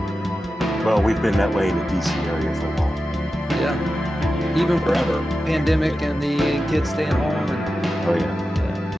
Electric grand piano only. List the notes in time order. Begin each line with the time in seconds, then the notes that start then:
Already playing: B2 F3 A3 E4
0.60 B2 F3 A3 E4
1.32 D3 F3 C4 E4
3.49 D3 F3 C4 E4
4.21 D3 F3 C4 E4
6.38 D3 F3 C4 E4
7.10 B2 F3 A3 E4